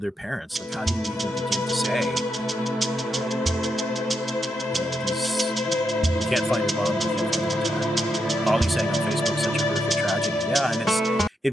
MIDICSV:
0, 0, Header, 1, 5, 480
1, 0, Start_track
1, 0, Key_signature, 0, "minor"
1, 0, Tempo, 645161
1, 406, Time_signature, 4, 2, 24, 8
1, 8388, End_track
2, 0, Start_track
2, 0, Title_t, "String section"
2, 0, Program_c, 0, 48
2, 403, Note_on_c, 0, 48, 66
2, 405, Note_on_c, 0, 57, 64
2, 406, Note_on_c, 0, 71, 75
2, 408, Note_on_c, 0, 64, 64
2, 2307, Note_off_c, 0, 71, 0
2, 2326, Note_on_c, 0, 72, 75
2, 4214, Note_off_c, 0, 48, 0
2, 4216, Note_off_c, 0, 57, 0
2, 4242, Note_on_c, 0, 50, 64
2, 4244, Note_on_c, 0, 45, 71
2, 4244, Note_on_c, 0, 53, 66
2, 6136, Note_off_c, 0, 72, 0
2, 6168, Note_on_c, 0, 74, 79
2, 8054, Note_off_c, 0, 50, 0
2, 8055, Note_off_c, 0, 45, 0
2, 8055, Note_off_c, 0, 53, 0
2, 8068, Note_off_c, 0, 74, 0
2, 8085, Note_on_c, 0, 71, 81
2, 8091, Note_on_c, 0, 48, 68
2, 8388, Note_off_c, 0, 48, 0
2, 8388, Note_off_c, 0, 64, 0
2, 8388, Note_off_c, 0, 71, 0
2, 8388, End_track
3, 0, Start_track
3, 0, Title_t, "Kora"
3, 0, Program_c, 1, 46
3, 8087, Note_on_c, 1, 57, 71
3, 8328, Note_on_c, 1, 56, 71
3, 8373, Note_off_c, 1, 57, 0
3, 8388, Note_off_c, 1, 56, 0
3, 8388, End_track
4, 0, Start_track
4, 0, Title_t, "Udu"
4, 641, Note_on_c, 9, 64, 84
4, 716, Note_off_c, 9, 64, 0
4, 2571, Note_on_c, 9, 64, 85
4, 2646, Note_off_c, 9, 64, 0
4, 4488, Note_on_c, 9, 64, 94
4, 4563, Note_off_c, 9, 64, 0
4, 6404, Note_on_c, 9, 64, 80
4, 6478, Note_off_c, 9, 64, 0
4, 8328, Note_on_c, 9, 64, 77
4, 8388, Note_off_c, 9, 64, 0
4, 8388, End_track
5, 0, Start_track
5, 0, Title_t, "Drums"
5, 412, Note_on_c, 9, 82, 39
5, 486, Note_off_c, 9, 82, 0
5, 538, Note_on_c, 9, 82, 18
5, 612, Note_off_c, 9, 82, 0
5, 651, Note_on_c, 9, 82, 58
5, 725, Note_off_c, 9, 82, 0
5, 779, Note_on_c, 9, 82, 28
5, 853, Note_off_c, 9, 82, 0
5, 891, Note_on_c, 9, 82, 38
5, 966, Note_off_c, 9, 82, 0
5, 1020, Note_on_c, 9, 82, 18
5, 1094, Note_off_c, 9, 82, 0
5, 1132, Note_on_c, 9, 82, 68
5, 1206, Note_off_c, 9, 82, 0
5, 1259, Note_on_c, 9, 82, 27
5, 1334, Note_off_c, 9, 82, 0
5, 1372, Note_on_c, 9, 82, 35
5, 1446, Note_off_c, 9, 82, 0
5, 1501, Note_on_c, 9, 82, 18
5, 1575, Note_off_c, 9, 82, 0
5, 1612, Note_on_c, 9, 82, 63
5, 1686, Note_off_c, 9, 82, 0
5, 1740, Note_on_c, 9, 82, 29
5, 1814, Note_off_c, 9, 82, 0
5, 1852, Note_on_c, 9, 82, 39
5, 1927, Note_off_c, 9, 82, 0
5, 1980, Note_on_c, 9, 82, 17
5, 2054, Note_off_c, 9, 82, 0
5, 2095, Note_on_c, 9, 82, 67
5, 2169, Note_off_c, 9, 82, 0
5, 2222, Note_on_c, 9, 82, 29
5, 2296, Note_off_c, 9, 82, 0
5, 2335, Note_on_c, 9, 82, 38
5, 2409, Note_off_c, 9, 82, 0
5, 2461, Note_on_c, 9, 82, 20
5, 2536, Note_off_c, 9, 82, 0
5, 2577, Note_on_c, 9, 82, 66
5, 2651, Note_off_c, 9, 82, 0
5, 2705, Note_on_c, 9, 82, 28
5, 2779, Note_off_c, 9, 82, 0
5, 2816, Note_on_c, 9, 82, 39
5, 2890, Note_off_c, 9, 82, 0
5, 2944, Note_on_c, 9, 82, 20
5, 3018, Note_off_c, 9, 82, 0
5, 3055, Note_on_c, 9, 82, 72
5, 3130, Note_off_c, 9, 82, 0
5, 3184, Note_on_c, 9, 82, 32
5, 3259, Note_off_c, 9, 82, 0
5, 3296, Note_on_c, 9, 82, 36
5, 3370, Note_off_c, 9, 82, 0
5, 3422, Note_on_c, 9, 82, 20
5, 3496, Note_off_c, 9, 82, 0
5, 3534, Note_on_c, 9, 82, 69
5, 3608, Note_off_c, 9, 82, 0
5, 3663, Note_on_c, 9, 82, 28
5, 3737, Note_off_c, 9, 82, 0
5, 3774, Note_on_c, 9, 82, 40
5, 3849, Note_off_c, 9, 82, 0
5, 3903, Note_on_c, 9, 82, 19
5, 3977, Note_off_c, 9, 82, 0
5, 4013, Note_on_c, 9, 82, 69
5, 4087, Note_off_c, 9, 82, 0
5, 4140, Note_on_c, 9, 82, 31
5, 4215, Note_off_c, 9, 82, 0
5, 4253, Note_on_c, 9, 82, 41
5, 4327, Note_off_c, 9, 82, 0
5, 4382, Note_on_c, 9, 82, 21
5, 4457, Note_off_c, 9, 82, 0
5, 4495, Note_on_c, 9, 82, 67
5, 4569, Note_off_c, 9, 82, 0
5, 4622, Note_on_c, 9, 82, 31
5, 4697, Note_off_c, 9, 82, 0
5, 4733, Note_on_c, 9, 82, 41
5, 4808, Note_off_c, 9, 82, 0
5, 4861, Note_on_c, 9, 82, 21
5, 4935, Note_off_c, 9, 82, 0
5, 4975, Note_on_c, 9, 82, 71
5, 5050, Note_off_c, 9, 82, 0
5, 5101, Note_on_c, 9, 82, 30
5, 5175, Note_off_c, 9, 82, 0
5, 5214, Note_on_c, 9, 82, 40
5, 5289, Note_off_c, 9, 82, 0
5, 5341, Note_on_c, 9, 82, 19
5, 5416, Note_off_c, 9, 82, 0
5, 5452, Note_on_c, 9, 82, 73
5, 5527, Note_off_c, 9, 82, 0
5, 5581, Note_on_c, 9, 82, 31
5, 5656, Note_off_c, 9, 82, 0
5, 5691, Note_on_c, 9, 82, 39
5, 5766, Note_off_c, 9, 82, 0
5, 5819, Note_on_c, 9, 82, 20
5, 5894, Note_off_c, 9, 82, 0
5, 5931, Note_on_c, 9, 82, 74
5, 6005, Note_off_c, 9, 82, 0
5, 6059, Note_on_c, 9, 82, 30
5, 6133, Note_off_c, 9, 82, 0
5, 6173, Note_on_c, 9, 82, 39
5, 6247, Note_off_c, 9, 82, 0
5, 6300, Note_on_c, 9, 82, 21
5, 6374, Note_off_c, 9, 82, 0
5, 6414, Note_on_c, 9, 82, 68
5, 6488, Note_off_c, 9, 82, 0
5, 6539, Note_on_c, 9, 82, 29
5, 6613, Note_off_c, 9, 82, 0
5, 6652, Note_on_c, 9, 82, 39
5, 6726, Note_off_c, 9, 82, 0
5, 6778, Note_on_c, 9, 82, 21
5, 6853, Note_off_c, 9, 82, 0
5, 6889, Note_on_c, 9, 82, 70
5, 6963, Note_off_c, 9, 82, 0
5, 7017, Note_on_c, 9, 82, 30
5, 7092, Note_off_c, 9, 82, 0
5, 7131, Note_on_c, 9, 82, 40
5, 7206, Note_off_c, 9, 82, 0
5, 7260, Note_on_c, 9, 82, 19
5, 7334, Note_off_c, 9, 82, 0
5, 7373, Note_on_c, 9, 82, 69
5, 7447, Note_off_c, 9, 82, 0
5, 7501, Note_on_c, 9, 82, 31
5, 7576, Note_off_c, 9, 82, 0
5, 7615, Note_on_c, 9, 82, 41
5, 7689, Note_off_c, 9, 82, 0
5, 7742, Note_on_c, 9, 82, 21
5, 7816, Note_off_c, 9, 82, 0
5, 7853, Note_on_c, 9, 82, 75
5, 7927, Note_off_c, 9, 82, 0
5, 7982, Note_on_c, 9, 82, 31
5, 8056, Note_off_c, 9, 82, 0
5, 8095, Note_on_c, 9, 82, 39
5, 8170, Note_off_c, 9, 82, 0
5, 8221, Note_on_c, 9, 82, 21
5, 8295, Note_off_c, 9, 82, 0
5, 8334, Note_on_c, 9, 82, 65
5, 8388, Note_off_c, 9, 82, 0
5, 8388, End_track
0, 0, End_of_file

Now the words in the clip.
their parents. Like, how do you even begin to say, um, you know, these, we can't find your mom, we can't find your dad. Holly saying on Facebook, such a horrific tragedy. Yeah, and it's it